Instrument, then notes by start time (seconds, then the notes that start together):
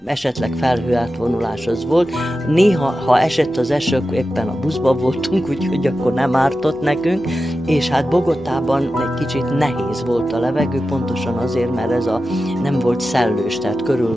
grand piano
0.37 E2
0.81 B3
1.26 G4
1.70 E4
2.13 B2 B5 E6
2.20 G6
2.58 B3
3.00 G4
3.43 E4
3.87 F#2
4.31 B3
4.74 F#4
5.16 E4
5.59 F#3
5.99 B3
6.43 F#4
6.84 E4
7.25 E2
7.67 B3
8.08 G4
8.51 E4
8.94 B2 B5 E6
9.00 G6
9.36 B3
9.76 G4
10.19 E4
10.59 F#2
11.01 B3
11.43 F#4
11.86 E4
12.30 F#3
12.74 B3
13.19 F#4
13.65 E4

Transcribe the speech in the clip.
esetleg felhőátvonulás az volt. Néha, ha esett az eső, akkor éppen a buszba voltunk, úgyhogy akkor nem ártott nekünk, és hát Bogotában egy kicsit nehéz volt a levegő, pontosan azért, mert ez a nem volt szellős, tehát körül